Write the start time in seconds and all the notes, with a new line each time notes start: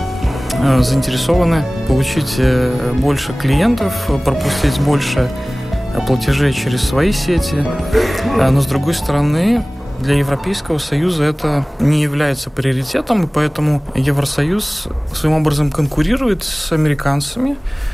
Already playing: F#2 E3 F#3 A3 C#4 E4 F#4 G#4 C#5 F#5 C#6
0.11 closed hi-hat
0.22 B1 F#3 A3 B3 C#4 D#4 A4 B4 B5, kick, closed hi-hat
0.52 B2 E5, open hi-hat
0.64 F#3 B3 C#4 D#4 A4, closed hi-hat
0.79 B1 D#5, kick, snare, closed hi-hat
1.06 B2, open hi-hat
1.20 closed hi-hat
1.33 A1 F#3 A3 C#4 E4 A4 E5 A5, kick, closed hi-hat
1.62 A2 C#5, open hi-hat
1.76 A2, closed hi-hat
1.89 C#2 C#5, kick, snare, closed hi-hat
2.15 A2 F#3 A3 C#4 E4 G#4, open hi-hat
2.30 closed hi-hat
2.42 C#2 C#3 E3 B3 C#4 D#4 G#4 G#5, kick, closed hi-hat
2.72 C#3, open hi-hat
2.85 closed hi-hat
2.98 C#2, kick, snare, closed hi-hat
3.25 C#3 E3 B3 C#4 D#4 B4, open hi-hat
3.39 closed hi-hat
3.53 F#1 F#3 A3 C#4 E4 G#4 C#5 G#5 C#6, kick, closed hi-hat
3.80 F#2 E5, open hi-hat
3.95 F#2, closed hi-hat
4.08 C#2, kick, snare, closed hi-hat
4.34 F#2 F#3 A3 C#4 E4 G#4 D#5, open hi-hat
4.49 closed hi-hat
4.62 B1 F#3 A3 B3 C#4 D#4 A4 B4 B5, kick, closed hi-hat
4.92 B2, open hi-hat
5.04 F#3 B3 C#4 D#4 A4, closed hi-hat
5.16 B1 D#5, kick, snare, closed hi-hat
5.46 B2, open hi-hat
5.59 closed hi-hat
5.72 A1 E3 F#3 A3 C#4 E4 A4 E5 A5, kick, closed hi-hat
5.99 A2 F#5, open hi-hat
6.15 A2, closed hi-hat
6.28 C#2, kick, snare, closed hi-hat
6.55 A2 F#3 A3 C#4 E4 G#4, open hi-hat
6.69 closed hi-hat
6.82 C#2 C#3 E3 B3 C#4 D#4 G4 G#4 G#5, kick, closed hi-hat
6.91 G#4
7.11 C#3, open hi-hat
7.25 closed hi-hat
7.37 E2 E3 F#3 B3 C#4 E4 G#4 C#5 C#6, kick, snare
7.51 high tom
7.64 E3 F#3 B3 C#4 E4 G#4 D#5, mid tom
7.79 floor tom
7.92 F#1 F#3 G#3 A3 C#4 E4 F#4 C#5 A5, kick, crash
8.06 closed hi-hat
8.18 F#2 E5, open hi-hat
8.33 F#2 F#3 G#3 A3 C#4 E4, closed hi-hat
8.48 C#2, kick, snare, closed hi-hat
8.62 closed hi-hat
8.74 F#2 F#3 A3 C#4 E4 G#4 F#5, open hi-hat
8.90 closed hi-hat
9.02 B1 F#3 A3 B3 C#4 D#4 A4 B4 F#5 A5, kick, closed hi-hat
9.17 closed hi-hat
9.30 B2 F#3 B3 C#4 D4 A4, open hi-hat
9.37 D#4
9.45 closed hi-hat
9.57 B1 F#5, kick, snare, closed hi-hat
9.72 closed hi-hat
9.84 B2 F#3 B3 C#4 D#4 A4, open hi-hat
9.99 closed hi-hat
10.12 A1 E3 F#3 A3 C#4 E4 G#4 A4 F#5 B5, kick, closed hi-hat
10.27 closed hi-hat
10.39 A2 A5, open hi-hat
10.53 A2 F#3 A3 C#4 E4 A4, closed hi-hat
10.68 C#2, kick, snare, closed hi-hat
10.82 closed hi-hat
10.94 A2 F#3 A3 C#4 E4 G#4 E5, open hi-hat
11.10 closed hi-hat
11.22 C#2 C#3 E3 B3 C#4 D#4 E4 G#4 G#5 D#6, kick, closed hi-hat
11.37 closed hi-hat
11.50 C#3 D#3 B3 C#4 D#4 G#4, open hi-hat
11.56 E3
11.65 closed hi-hat
11.78 C#2, kick, snare
11.94 snare
12.05 C#3 E3 B3 C#4 D#4 G#4, snare
12.21 snare